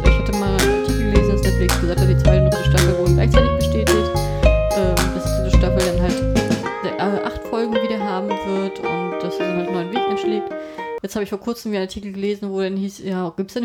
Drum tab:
TB |--x---x---x---x-|--x---x---x---x-|--x---x---x-----|----------------|
CP |----x-------x---|----x-------x---|----x-----x-----|----------------|
SD |----------------|----------------|------------o-oo|----------------|
BD |o-------o-------|o-------o-------|o-------o-------|----------------|

TB |----------------|
CP |----------------|
SD |----------------|
BD |----------------|